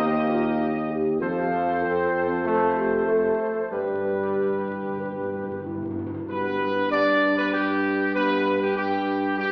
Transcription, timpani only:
3.71 3.78 G2 soft
3.79 3.85 G2 soft
3.87 3.93 G2 soft
3.95 4.01 G2 soft
4.03 4.09 G2 soft
4.10 4.17 G2 soft
4.18 4.25 G2 soft
4.26 4.33 G2 soft
4.42 4.48 G2 soft
4.50 4.57 G2 soft
4.58 4.65 G2 soft
4.66 4.72 G2 medium
4.73 4.80 G2 medium
4.81 4.88 G2 medium
4.89 4.96 G2 medium
4.97 5.04 G2 medium
5.05 5.11 G2 medium
5.13 5.19 G2 medium
5.20 5.28 G2 medium
5.29 5.35 G2 medium
5.36 5.42 G2 medium
5.44 5.50 G2 medium
5.51 5.58 G2 medium
5.59 5.65 G2 medium
5.66 5.73 G2 medium
5.75 5.81 G2 medium
5.82 5.89 G2 medium
5.91 5.98 G2 medium
5.99 6.05 G2 medium
6.06 6.13 G2 loud
6.14 6.21 G2 loud
6.29 7.18 G2 medium

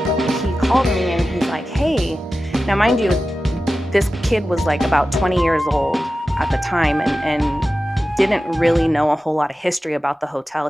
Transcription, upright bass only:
0.05 0.39 D#2 loud
0.44 0.59 D#2 medium
0.61 0.80 D2 medium
0.84 1.23 D#2 medium
1.30 1.54 F2 medium
1.75 1.85 G2 medium
1.86 2.25 F2 medium
2.32 2.50 D#2 medium
2.53 2.83 C#2 medium
2.88 3.07 D2 medium
3.11 3.49 D#2 medium
3.57 3.95 F2 medium
4.01 4.49 G2 medium
4.58 4.76 F2 medium
4.80 5.09 C#2 medium
5.14 5.33 D2 medium
5.37 5.75 D#2 medium
5.81 6.05 F2 medium
6.28 6.37 G2 medium
6.38 6.47 D#2 medium
6.51 6.79 A#1 medium
6.84 7.02 D#3 medium
7.06 7.35 F#1 medium
7.40 7.59 G1 medium
7.63 8.01 G#1 medium
8.08 8.32 A#1 medium
8.54 8.63 C2 medium
8.64 9.03 A#1 medium

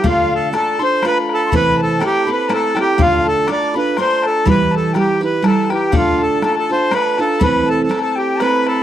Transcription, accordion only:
0.08 0.34 F4 medium
0.35 0.54 A4 medium
0.56 0.82 A4 medium
0.84 1.05 C5 medium
1.07 1.18 B4 loud
1.34 1.55 A4 medium
1.56 1.81 B4 loud
1.83 2.04 A4 medium
2.06 2.30 G4 medium
2.32 2.53 B4 medium
2.54 2.79 A4 medium
2.81 3.02 G4 medium
3.01 3.27 F4 loud
3.28 3.50 A4 loud
3.52 3.75 D5 medium
3.78 3.97 B4 medium
4.00 4.26 C5 medium
4.26 4.48 A4 medium
4.50 4.75 B4 medium
4.76 4.98 A4 medium
4.99 5.22 G4 medium
5.25 5.44 B4 medium
5.47 5.70 A4 medium
5.74 5.95 G4 medium
5.97 6.22 F4 loud
6.23 6.44 A4 medium
6.45 6.55 A4 medium
6.59 6.71 A4 medium
6.72 6.94 C5 medium
6.94 7.20 B4 medium
7.21 7.43 A4 medium
7.43 7.69 B4 loud
7.70 7.82 A4 medium
7.84 7.99 A4 medium
8.02 8.18 A4 medium
8.18 8.40 G4 medium
8.41 8.67 B4 medium
8.67 8.82 A4 medium

